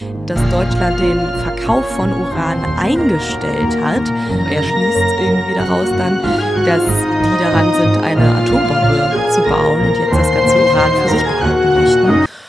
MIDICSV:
0, 0, Header, 1, 12, 480
1, 0, Start_track
1, 0, Key_signature, -5, "minor"
1, 0, Tempo, 657895
1, 259, Time_signature, 3, 2, 24, 8
1, 3612, Tempo, 645856
1, 7452, Tempo, 658617
1, 9015, End_track
2, 0, Start_track
2, 0, Title_t, "Violin section"
2, 0, Program_c, 0, 48
2, 254, Note_on_c, 0, 89, 106
2, 1189, Note_off_c, 0, 89, 0
2, 1222, Note_on_c, 0, 85, 89
2, 1694, Note_on_c, 0, 84, 110
2, 1699, Note_off_c, 0, 85, 0
2, 2170, Note_on_c, 0, 82, 104
2, 2171, Note_off_c, 0, 84, 0
2, 3115, Note_off_c, 0, 82, 0
2, 3138, Note_on_c, 0, 94, 127
2, 4073, Note_off_c, 0, 94, 0
2, 4094, Note_on_c, 0, 90, 98
2, 4562, Note_off_c, 0, 90, 0
2, 4574, Note_on_c, 0, 89, 122
2, 4691, Note_off_c, 0, 89, 0
2, 4695, Note_on_c, 0, 92, 112
2, 4812, Note_off_c, 0, 92, 0
2, 4816, Note_on_c, 0, 90, 124
2, 4932, Note_on_c, 0, 89, 102
2, 4933, Note_off_c, 0, 90, 0
2, 5051, Note_off_c, 0, 89, 0
2, 5054, Note_on_c, 0, 87, 124
2, 6010, Note_off_c, 0, 87, 0
2, 6012, Note_on_c, 0, 89, 127
2, 6717, Note_off_c, 0, 89, 0
2, 6718, Note_on_c, 0, 92, 123
2, 6959, Note_on_c, 0, 94, 102
2, 6964, Note_off_c, 0, 92, 0
2, 7441, Note_on_c, 0, 96, 127
2, 7446, Note_off_c, 0, 94, 0
2, 8150, Note_off_c, 0, 96, 0
2, 8154, Note_on_c, 0, 94, 126
2, 8282, Note_off_c, 0, 94, 0
2, 8283, Note_on_c, 0, 92, 120
2, 8400, Note_on_c, 0, 90, 106
2, 8407, Note_off_c, 0, 92, 0
2, 8882, Note_on_c, 0, 87, 127
2, 8886, Note_off_c, 0, 90, 0
2, 9015, Note_off_c, 0, 87, 0
2, 9015, End_track
3, 0, Start_track
3, 0, Title_t, "Oboe"
3, 0, Program_c, 1, 68
3, 260, Note_on_c, 1, 77, 98
3, 1220, Note_on_c, 1, 73, 86
3, 1231, Note_off_c, 1, 77, 0
3, 1691, Note_on_c, 1, 72, 81
3, 1702, Note_off_c, 1, 73, 0
3, 2166, Note_on_c, 1, 70, 92
3, 2177, Note_off_c, 1, 72, 0
3, 3129, Note_off_c, 1, 70, 0
3, 3134, Note_on_c, 1, 82, 100
3, 4086, Note_on_c, 1, 78, 96
3, 4098, Note_off_c, 1, 82, 0
3, 4563, Note_off_c, 1, 78, 0
3, 4568, Note_on_c, 1, 77, 114
3, 4684, Note_on_c, 1, 80, 93
3, 4695, Note_off_c, 1, 77, 0
3, 4794, Note_on_c, 1, 78, 97
3, 4806, Note_off_c, 1, 80, 0
3, 4929, Note_on_c, 1, 77, 95
3, 4940, Note_off_c, 1, 78, 0
3, 5050, Note_on_c, 1, 75, 113
3, 5062, Note_off_c, 1, 77, 0
3, 5804, Note_off_c, 1, 75, 0
3, 6008, Note_on_c, 1, 77, 123
3, 6731, Note_on_c, 1, 80, 103
3, 6742, Note_off_c, 1, 77, 0
3, 6970, Note_on_c, 1, 82, 109
3, 6982, Note_off_c, 1, 80, 0
3, 7439, Note_off_c, 1, 82, 0
3, 7444, Note_on_c, 1, 84, 127
3, 8160, Note_on_c, 1, 82, 111
3, 8171, Note_off_c, 1, 84, 0
3, 8291, Note_on_c, 1, 80, 120
3, 8302, Note_off_c, 1, 82, 0
3, 8402, Note_on_c, 1, 78, 121
3, 8413, Note_off_c, 1, 80, 0
3, 8893, Note_on_c, 1, 75, 127
3, 8904, Note_off_c, 1, 78, 0
3, 9015, Note_off_c, 1, 75, 0
3, 9015, End_track
4, 0, Start_track
4, 0, Title_t, "Violin section"
4, 0, Program_c, 2, 48
4, 0, Note_on_c, 2, 68, 62
4, 0, Note_on_c, 2, 72, 62
4, 85, Note_off_c, 2, 72, 0
4, 86, Note_off_c, 2, 68, 0
4, 257, Note_on_c, 2, 77, 100
4, 1190, Note_off_c, 2, 77, 0
4, 1221, Note_on_c, 2, 73, 85
4, 1688, Note_off_c, 2, 73, 0
4, 1695, Note_on_c, 2, 72, 86
4, 2172, Note_off_c, 2, 72, 0
4, 2181, Note_on_c, 2, 70, 101
4, 3136, Note_on_c, 2, 82, 108
4, 3140, Note_off_c, 2, 70, 0
4, 4088, Note_on_c, 2, 78, 100
4, 4092, Note_off_c, 2, 82, 0
4, 4569, Note_off_c, 2, 78, 0
4, 4572, Note_on_c, 2, 77, 98
4, 4688, Note_off_c, 2, 77, 0
4, 4698, Note_on_c, 2, 80, 88
4, 4809, Note_on_c, 2, 78, 95
4, 4813, Note_off_c, 2, 80, 0
4, 4929, Note_off_c, 2, 78, 0
4, 4929, Note_on_c, 2, 77, 90
4, 5039, Note_on_c, 2, 75, 115
4, 5049, Note_off_c, 2, 77, 0
4, 6003, Note_off_c, 2, 75, 0
4, 6018, Note_on_c, 2, 77, 127
4, 6720, Note_off_c, 2, 77, 0
4, 6726, Note_on_c, 2, 80, 113
4, 6963, Note_on_c, 2, 82, 100
4, 6968, Note_off_c, 2, 80, 0
4, 7445, Note_on_c, 2, 84, 125
4, 7448, Note_off_c, 2, 82, 0
4, 8167, Note_off_c, 2, 84, 0
4, 8172, Note_on_c, 2, 82, 102
4, 8287, Note_on_c, 2, 80, 114
4, 8291, Note_off_c, 2, 82, 0
4, 8407, Note_on_c, 2, 78, 127
4, 8409, Note_off_c, 2, 80, 0
4, 8880, Note_on_c, 2, 75, 127
4, 8890, Note_off_c, 2, 78, 0
4, 9015, Note_off_c, 2, 75, 0
4, 9015, End_track
5, 0, Start_track
5, 0, Title_t, "Clarinet"
5, 0, Program_c, 3, 71
5, 267, Note_on_c, 3, 65, 94
5, 1229, Note_on_c, 3, 61, 76
5, 1240, Note_off_c, 3, 65, 0
5, 1702, Note_off_c, 3, 61, 0
5, 1705, Note_on_c, 3, 60, 77
5, 2169, Note_on_c, 3, 58, 86
5, 2180, Note_off_c, 3, 60, 0
5, 3134, Note_off_c, 3, 58, 0
5, 3139, Note_on_c, 3, 70, 102
5, 4087, Note_on_c, 3, 66, 94
5, 4098, Note_off_c, 3, 70, 0
5, 4568, Note_off_c, 3, 66, 0
5, 4577, Note_on_c, 3, 65, 98
5, 4694, Note_on_c, 3, 68, 94
5, 4705, Note_off_c, 3, 65, 0
5, 4809, Note_on_c, 3, 66, 102
5, 4820, Note_off_c, 3, 68, 0
5, 4932, Note_on_c, 3, 65, 93
5, 4944, Note_off_c, 3, 66, 0
5, 5053, Note_on_c, 3, 63, 112
5, 5064, Note_off_c, 3, 65, 0
5, 5805, Note_off_c, 3, 63, 0
5, 6009, Note_on_c, 3, 65, 105
5, 6734, Note_on_c, 3, 68, 104
5, 6745, Note_off_c, 3, 65, 0
5, 6974, Note_on_c, 3, 70, 100
5, 6985, Note_off_c, 3, 68, 0
5, 7454, Note_off_c, 3, 70, 0
5, 7457, Note_on_c, 3, 72, 127
5, 8177, Note_on_c, 3, 70, 109
5, 8188, Note_off_c, 3, 72, 0
5, 8302, Note_on_c, 3, 68, 106
5, 8313, Note_off_c, 3, 70, 0
5, 8422, Note_on_c, 3, 66, 111
5, 8433, Note_off_c, 3, 68, 0
5, 8885, Note_off_c, 3, 66, 0
5, 8889, Note_on_c, 3, 63, 126
5, 9015, Note_off_c, 3, 63, 0
5, 9015, End_track
6, 0, Start_track
6, 0, Title_t, "French horn section"
6, 0, Program_c, 4, 60
6, 250, Note_on_c, 4, 65, 93
6, 1187, Note_off_c, 4, 65, 0
6, 1218, Note_on_c, 4, 61, 84
6, 1697, Note_off_c, 4, 61, 0
6, 1711, Note_on_c, 4, 60, 79
6, 2170, Note_off_c, 4, 60, 0
6, 2177, Note_on_c, 4, 58, 98
6, 3126, Note_on_c, 4, 70, 98
6, 3138, Note_off_c, 4, 58, 0
6, 4086, Note_off_c, 4, 70, 0
6, 4093, Note_on_c, 4, 66, 99
6, 4564, Note_on_c, 4, 65, 100
6, 4571, Note_off_c, 4, 66, 0
6, 4681, Note_on_c, 4, 68, 98
6, 4684, Note_off_c, 4, 65, 0
6, 4801, Note_on_c, 4, 66, 99
6, 4805, Note_off_c, 4, 68, 0
6, 4925, Note_off_c, 4, 66, 0
6, 4926, Note_on_c, 4, 65, 90
6, 5048, Note_off_c, 4, 65, 0
6, 5054, Note_on_c, 4, 63, 120
6, 6010, Note_off_c, 4, 63, 0
6, 6012, Note_on_c, 4, 65, 119
6, 6725, Note_on_c, 4, 68, 106
6, 6732, Note_off_c, 4, 65, 0
6, 6967, Note_off_c, 4, 68, 0
6, 6972, Note_on_c, 4, 70, 115
6, 7446, Note_on_c, 4, 72, 115
6, 7453, Note_off_c, 4, 70, 0
6, 8047, Note_off_c, 4, 72, 0
6, 8171, Note_on_c, 4, 70, 120
6, 8289, Note_off_c, 4, 70, 0
6, 8292, Note_on_c, 4, 68, 101
6, 8409, Note_off_c, 4, 68, 0
6, 8411, Note_on_c, 4, 66, 127
6, 8882, Note_off_c, 4, 66, 0
6, 8894, Note_on_c, 4, 63, 127
6, 9015, Note_off_c, 4, 63, 0
6, 9015, End_track
7, 0, Start_track
7, 0, Title_t, "Viola section"
7, 0, Program_c, 5, 48
7, 0, Note_on_c, 5, 56, 59
7, 0, Note_on_c, 5, 63, 61
7, 81, Note_off_c, 5, 63, 0
7, 82, Note_off_c, 5, 56, 0
7, 258, Note_on_c, 5, 65, 97
7, 1191, Note_off_c, 5, 65, 0
7, 1217, Note_on_c, 5, 61, 87
7, 1696, Note_off_c, 5, 61, 0
7, 1696, Note_on_c, 5, 60, 88
7, 2171, Note_on_c, 5, 58, 72
7, 2172, Note_off_c, 5, 60, 0
7, 3133, Note_on_c, 5, 70, 97
7, 3135, Note_off_c, 5, 58, 0
7, 4071, Note_off_c, 5, 70, 0
7, 4091, Note_on_c, 5, 66, 103
7, 4568, Note_on_c, 5, 65, 107
7, 4570, Note_off_c, 5, 66, 0
7, 4679, Note_on_c, 5, 68, 93
7, 4686, Note_off_c, 5, 65, 0
7, 4801, Note_on_c, 5, 66, 99
7, 4804, Note_off_c, 5, 68, 0
7, 4918, Note_on_c, 5, 65, 102
7, 4925, Note_off_c, 5, 66, 0
7, 5041, Note_on_c, 5, 63, 105
7, 5044, Note_off_c, 5, 65, 0
7, 5998, Note_on_c, 5, 65, 125
7, 6003, Note_off_c, 5, 63, 0
7, 6710, Note_off_c, 5, 65, 0
7, 6725, Note_on_c, 5, 68, 109
7, 6961, Note_on_c, 5, 70, 106
7, 6967, Note_off_c, 5, 68, 0
7, 7446, Note_on_c, 5, 72, 120
7, 7448, Note_off_c, 5, 70, 0
7, 8153, Note_off_c, 5, 72, 0
7, 8158, Note_on_c, 5, 70, 108
7, 8284, Note_off_c, 5, 70, 0
7, 8288, Note_on_c, 5, 68, 102
7, 8400, Note_on_c, 5, 66, 115
7, 8409, Note_off_c, 5, 68, 0
7, 8877, Note_off_c, 5, 66, 0
7, 8885, Note_on_c, 5, 63, 127
7, 9015, Note_off_c, 5, 63, 0
7, 9015, End_track
8, 0, Start_track
8, 0, Title_t, "Grand piano"
8, 0, Program_c, 6, 0
8, 0, Control_c, 6, 64, 127
8, 0, Note_on_c, 6, 44, 52
8, 0, Note_on_c, 6, 51, 43
8, 0, Note_on_c, 6, 58, 41
8, 0, Note_on_c, 6, 63, 41
8, 0, Note_on_c, 6, 68, 46
8, 107, Note_off_c, 6, 51, 0
8, 107, Note_on_c, 6, 51, 44
8, 202, Note_off_c, 6, 58, 0
8, 230, Note_off_c, 6, 44, 0
8, 259, Note_on_c, 6, 46, 71
8, 265, Note_off_c, 6, 51, 0
8, 274, Control_c, 6, 64, 0
8, 275, Note_off_c, 6, 63, 0
8, 280, Note_off_c, 6, 68, 0
8, 375, Control_c, 6, 64, 127
8, 425, Note_on_c, 6, 53, 44
8, 585, Note_on_c, 6, 58, 49
8, 681, Note_off_c, 6, 53, 0
8, 747, Note_on_c, 6, 61, 51
8, 840, Note_off_c, 6, 58, 0
8, 905, Note_on_c, 6, 65, 61
8, 1000, Note_off_c, 6, 61, 0
8, 1062, Note_on_c, 6, 70, 57
8, 1158, Note_off_c, 6, 65, 0
8, 1228, Note_on_c, 6, 65, 56
8, 1317, Note_off_c, 6, 70, 0
8, 1384, Note_on_c, 6, 58, 53
8, 1479, Note_off_c, 6, 65, 0
8, 1540, Note_on_c, 6, 53, 51
8, 1637, Note_off_c, 6, 58, 0
8, 1668, Note_off_c, 6, 46, 0
8, 1697, Note_on_c, 6, 39, 69
8, 1698, Note_off_c, 6, 53, 0
8, 1712, Control_c, 6, 64, 0
8, 1815, Control_c, 6, 64, 127
8, 1859, Note_on_c, 6, 46, 48
8, 2021, Note_on_c, 6, 58, 59
8, 2111, Note_off_c, 6, 46, 0
8, 2182, Note_on_c, 6, 63, 51
8, 2271, Note_off_c, 6, 58, 0
8, 2342, Note_on_c, 6, 66, 65
8, 2429, Note_off_c, 6, 63, 0
8, 2495, Note_on_c, 6, 70, 57
8, 2589, Note_off_c, 6, 66, 0
8, 2655, Note_on_c, 6, 66, 64
8, 2747, Note_off_c, 6, 70, 0
8, 2819, Note_on_c, 6, 58, 55
8, 2911, Note_off_c, 6, 66, 0
8, 2980, Note_on_c, 6, 46, 56
8, 3076, Note_off_c, 6, 58, 0
8, 3106, Note_off_c, 6, 39, 0
8, 3137, Note_on_c, 6, 42, 77
8, 3139, Note_off_c, 6, 46, 0
8, 3151, Control_c, 6, 64, 0
8, 3260, Control_c, 6, 64, 127
8, 3303, Note_on_c, 6, 49, 57
8, 3453, Note_on_c, 6, 58, 65
8, 3553, Note_off_c, 6, 49, 0
8, 3608, Note_on_c, 6, 61, 61
8, 3707, Note_off_c, 6, 58, 0
8, 3779, Note_on_c, 6, 66, 72
8, 3865, Note_off_c, 6, 61, 0
8, 3931, Note_on_c, 6, 70, 63
8, 4031, Note_off_c, 6, 66, 0
8, 4081, Note_on_c, 6, 66, 71
8, 4188, Note_off_c, 6, 70, 0
8, 4249, Note_on_c, 6, 58, 62
8, 4342, Note_off_c, 6, 66, 0
8, 4410, Note_on_c, 6, 49, 55
8, 4506, Note_off_c, 6, 58, 0
8, 4541, Note_off_c, 6, 42, 0
8, 4564, Note_on_c, 6, 44, 79
8, 4570, Note_off_c, 6, 49, 0
8, 4584, Control_c, 6, 64, 0
8, 4688, Control_c, 6, 64, 127
8, 4724, Note_on_c, 6, 56, 53
8, 4892, Note_on_c, 6, 60, 62
8, 4982, Note_off_c, 6, 56, 0
8, 5041, Note_on_c, 6, 56, 61
8, 5147, Note_off_c, 6, 60, 0
8, 5204, Note_on_c, 6, 65, 67
8, 5301, Note_off_c, 6, 56, 0
8, 5371, Note_on_c, 6, 72, 63
8, 5462, Note_off_c, 6, 65, 0
8, 5524, Note_on_c, 6, 65, 74
8, 5625, Note_off_c, 6, 72, 0
8, 5680, Note_on_c, 6, 60, 70
8, 5781, Note_off_c, 6, 65, 0
8, 5834, Note_on_c, 6, 56, 71
8, 5940, Note_off_c, 6, 60, 0
8, 5975, Note_off_c, 6, 44, 0
8, 5998, Note_on_c, 6, 46, 93
8, 6001, Note_off_c, 6, 56, 0
8, 6022, Control_c, 6, 64, 0
8, 6122, Control_c, 6, 64, 127
8, 6162, Note_on_c, 6, 53, 54
8, 6323, Note_on_c, 6, 58, 74
8, 6421, Note_off_c, 6, 53, 0
8, 6479, Note_on_c, 6, 61, 62
8, 6582, Note_off_c, 6, 58, 0
8, 6648, Note_on_c, 6, 65, 73
8, 6740, Note_off_c, 6, 61, 0
8, 6805, Note_on_c, 6, 70, 71
8, 6905, Note_off_c, 6, 65, 0
8, 6966, Note_on_c, 6, 65, 83
8, 7063, Note_off_c, 6, 70, 0
8, 7132, Note_on_c, 6, 58, 69
8, 7225, Note_off_c, 6, 65, 0
8, 7286, Note_on_c, 6, 53, 72
8, 7388, Note_off_c, 6, 58, 0
8, 7417, Note_off_c, 6, 46, 0
8, 7449, Note_off_c, 6, 53, 0
8, 7454, Note_on_c, 6, 39, 98
8, 7465, Control_c, 6, 64, 0
8, 7588, Control_c, 6, 64, 127
8, 7605, Note_on_c, 6, 46, 65
8, 7764, Note_on_c, 6, 58, 66
8, 7863, Note_off_c, 6, 46, 0
8, 7918, Note_on_c, 6, 63, 73
8, 8023, Note_off_c, 6, 58, 0
8, 8078, Note_on_c, 6, 66, 79
8, 8180, Note_off_c, 6, 63, 0
8, 8232, Note_on_c, 6, 70, 68
8, 8340, Note_off_c, 6, 66, 0
8, 8404, Note_on_c, 6, 66, 83
8, 8497, Note_off_c, 6, 70, 0
8, 8560, Note_on_c, 6, 58, 63
8, 8664, Note_off_c, 6, 66, 0
8, 8728, Note_on_c, 6, 46, 76
8, 8822, Note_off_c, 6, 58, 0
8, 8863, Note_off_c, 6, 39, 0
8, 8881, Note_on_c, 6, 42, 94
8, 8890, Note_off_c, 6, 46, 0
8, 8906, Control_c, 6, 64, 0
8, 9015, Note_off_c, 6, 42, 0
8, 9015, End_track
9, 0, Start_track
9, 0, Title_t, "Timpani"
9, 0, Program_c, 7, 47
9, 259, Note_on_c, 7, 46, 99
9, 952, Note_off_c, 7, 46, 0
9, 9015, End_track
10, 0, Start_track
10, 0, Title_t, "Cello section"
10, 0, Program_c, 8, 48
10, 0, Note_on_c, 8, 44, 65
10, 81, Note_off_c, 8, 44, 0
10, 253, Note_on_c, 8, 46, 77
10, 312, Note_off_c, 8, 46, 0
10, 497, Note_on_c, 8, 46, 69
10, 556, Note_off_c, 8, 46, 0
10, 738, Note_on_c, 8, 46, 72
10, 796, Note_off_c, 8, 46, 0
10, 973, Note_on_c, 8, 46, 70
10, 1032, Note_off_c, 8, 46, 0
10, 1221, Note_on_c, 8, 46, 75
10, 1280, Note_off_c, 8, 46, 0
10, 1454, Note_on_c, 8, 46, 68
10, 1513, Note_off_c, 8, 46, 0
10, 1700, Note_on_c, 8, 39, 85
10, 1759, Note_off_c, 8, 39, 0
10, 1933, Note_on_c, 8, 39, 68
10, 1991, Note_off_c, 8, 39, 0
10, 2167, Note_on_c, 8, 39, 70
10, 2225, Note_off_c, 8, 39, 0
10, 2406, Note_on_c, 8, 39, 75
10, 2465, Note_off_c, 8, 39, 0
10, 2643, Note_on_c, 8, 39, 77
10, 2701, Note_off_c, 8, 39, 0
10, 2889, Note_on_c, 8, 39, 82
10, 2948, Note_off_c, 8, 39, 0
10, 3131, Note_on_c, 8, 42, 76
10, 3190, Note_off_c, 8, 42, 0
10, 3374, Note_on_c, 8, 42, 77
10, 3432, Note_off_c, 8, 42, 0
10, 3611, Note_on_c, 8, 42, 78
10, 3671, Note_off_c, 8, 42, 0
10, 3846, Note_on_c, 8, 42, 80
10, 3906, Note_off_c, 8, 42, 0
10, 4085, Note_on_c, 8, 42, 88
10, 4144, Note_off_c, 8, 42, 0
10, 4327, Note_on_c, 8, 42, 85
10, 4387, Note_off_c, 8, 42, 0
10, 4570, Note_on_c, 8, 44, 98
10, 4629, Note_off_c, 8, 44, 0
10, 4807, Note_on_c, 8, 44, 87
10, 4866, Note_off_c, 8, 44, 0
10, 5042, Note_on_c, 8, 44, 96
10, 5102, Note_off_c, 8, 44, 0
10, 5282, Note_on_c, 8, 44, 91
10, 5342, Note_off_c, 8, 44, 0
10, 5522, Note_on_c, 8, 44, 86
10, 5582, Note_off_c, 8, 44, 0
10, 5765, Note_on_c, 8, 44, 91
10, 5825, Note_off_c, 8, 44, 0
10, 6014, Note_on_c, 8, 46, 100
10, 6073, Note_off_c, 8, 46, 0
10, 6247, Note_on_c, 8, 46, 94
10, 6307, Note_off_c, 8, 46, 0
10, 6487, Note_on_c, 8, 46, 91
10, 6547, Note_off_c, 8, 46, 0
10, 6732, Note_on_c, 8, 46, 85
10, 6792, Note_off_c, 8, 46, 0
10, 6971, Note_on_c, 8, 46, 97
10, 7030, Note_off_c, 8, 46, 0
10, 7216, Note_on_c, 8, 46, 85
10, 7276, Note_off_c, 8, 46, 0
10, 7450, Note_on_c, 8, 39, 110
10, 7508, Note_off_c, 8, 39, 0
10, 7688, Note_on_c, 8, 39, 87
10, 7746, Note_off_c, 8, 39, 0
10, 7923, Note_on_c, 8, 39, 85
10, 7981, Note_off_c, 8, 39, 0
10, 8166, Note_on_c, 8, 39, 99
10, 8224, Note_off_c, 8, 39, 0
10, 8407, Note_on_c, 8, 39, 107
10, 8466, Note_off_c, 8, 39, 0
10, 8649, Note_on_c, 8, 39, 86
10, 8707, Note_off_c, 8, 39, 0
10, 8887, Note_on_c, 8, 42, 97
10, 8945, Note_off_c, 8, 42, 0
10, 9015, End_track
11, 0, Start_track
11, 0, Title_t, "Double bass section"
11, 0, Program_c, 10, 48
11, 0, Note_on_c, 10, 32, 69
11, 82, Note_off_c, 10, 32, 0
11, 254, Note_on_c, 10, 34, 68
11, 313, Note_off_c, 10, 34, 0
11, 496, Note_on_c, 10, 34, 72
11, 554, Note_off_c, 10, 34, 0
11, 743, Note_on_c, 10, 34, 80
11, 802, Note_off_c, 10, 34, 0
11, 978, Note_on_c, 10, 34, 75
11, 1036, Note_off_c, 10, 34, 0
11, 1220, Note_on_c, 10, 34, 78
11, 1278, Note_off_c, 10, 34, 0
11, 1453, Note_on_c, 10, 34, 73
11, 1512, Note_off_c, 10, 34, 0
11, 1699, Note_on_c, 10, 39, 72
11, 1757, Note_off_c, 10, 39, 0
11, 1937, Note_on_c, 10, 39, 69
11, 1995, Note_off_c, 10, 39, 0
11, 2171, Note_on_c, 10, 39, 78
11, 2229, Note_off_c, 10, 39, 0
11, 2409, Note_on_c, 10, 39, 74
11, 2467, Note_off_c, 10, 39, 0
11, 2649, Note_on_c, 10, 39, 77
11, 2707, Note_off_c, 10, 39, 0
11, 2891, Note_on_c, 10, 39, 71
11, 2949, Note_off_c, 10, 39, 0
11, 3137, Note_on_c, 10, 30, 81
11, 3196, Note_off_c, 10, 30, 0
11, 3375, Note_on_c, 10, 30, 78
11, 3433, Note_off_c, 10, 30, 0
11, 3611, Note_on_c, 10, 30, 80
11, 3670, Note_off_c, 10, 30, 0
11, 3853, Note_on_c, 10, 30, 74
11, 3912, Note_off_c, 10, 30, 0
11, 4093, Note_on_c, 10, 30, 90
11, 4153, Note_off_c, 10, 30, 0
11, 4330, Note_on_c, 10, 30, 76
11, 4390, Note_off_c, 10, 30, 0
11, 4567, Note_on_c, 10, 32, 94
11, 4627, Note_off_c, 10, 32, 0
11, 4805, Note_on_c, 10, 32, 82
11, 4864, Note_off_c, 10, 32, 0
11, 5043, Note_on_c, 10, 32, 85
11, 5103, Note_off_c, 10, 32, 0
11, 5289, Note_on_c, 10, 32, 87
11, 5349, Note_off_c, 10, 32, 0
11, 5530, Note_on_c, 10, 32, 96
11, 5589, Note_off_c, 10, 32, 0
11, 5765, Note_on_c, 10, 32, 85
11, 5824, Note_off_c, 10, 32, 0
11, 6004, Note_on_c, 10, 34, 95
11, 6064, Note_off_c, 10, 34, 0
11, 6242, Note_on_c, 10, 34, 82
11, 6301, Note_off_c, 10, 34, 0
11, 6491, Note_on_c, 10, 34, 92
11, 6551, Note_off_c, 10, 34, 0
11, 6730, Note_on_c, 10, 34, 84
11, 6789, Note_off_c, 10, 34, 0
11, 6970, Note_on_c, 10, 34, 110
11, 7030, Note_off_c, 10, 34, 0
11, 7210, Note_on_c, 10, 34, 87
11, 7269, Note_off_c, 10, 34, 0
11, 7453, Note_on_c, 10, 39, 110
11, 7512, Note_off_c, 10, 39, 0
11, 7696, Note_on_c, 10, 39, 95
11, 7754, Note_off_c, 10, 39, 0
11, 7931, Note_on_c, 10, 39, 97
11, 7989, Note_off_c, 10, 39, 0
11, 8167, Note_on_c, 10, 39, 97
11, 8225, Note_off_c, 10, 39, 0
11, 8411, Note_on_c, 10, 39, 98
11, 8469, Note_off_c, 10, 39, 0
11, 8646, Note_on_c, 10, 39, 85
11, 8705, Note_off_c, 10, 39, 0
11, 8890, Note_on_c, 10, 30, 107
11, 8948, Note_off_c, 10, 30, 0
11, 9015, End_track
12, 0, Start_track
12, 0, Title_t, "Drums"
12, 260, Note_on_c, 9, 35, 87
12, 260, Note_on_c, 9, 49, 88
12, 333, Note_off_c, 9, 35, 0
12, 333, Note_off_c, 9, 49, 0
12, 9015, End_track
0, 0, End_of_file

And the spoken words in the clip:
dass Deutschland den Verkauf von Uran eingestellt hat. Mhm. Er schließt irgendwie daraus dann, dass die daran sind, eine Atombombe zu bauen und jetzt das ganze Uran ja. für sich behalten möchten.